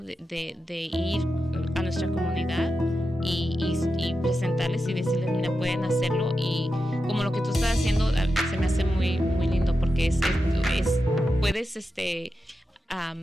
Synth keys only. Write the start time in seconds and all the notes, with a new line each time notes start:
0.93 E2
1.13 B2
1.34 E2
1.55 E3
1.75 E2
1.96 G3
2.17 E2
2.37 B3
2.58 E2
2.79 B2
3.00 E2
3.20 E3
3.41 E2
3.62 G3
3.82 E2
4.03 B3
4.24 B2
4.44 D#3
4.65 B2
4.86 F#3
5.06 B2
5.27 D#4
5.48 B2
5.68 B4
5.89 B2
6.10 D#3
6.30 B2
6.72 B2
6.93 B3
7.14 B2
7.34 B4
7.55 E2
7.75 B2
7.96 E2
8.17 E3
8.37 E2
8.58 G3
8.79 E2
8.99 B3
9.20 E2
9.41 B2
9.62 E2
9.82 E3
10.03 E2
10.24 G3
10.44 E2
10.65 B3
10.86 B2
11.06 D#3
11.28 B2
11.48 F#3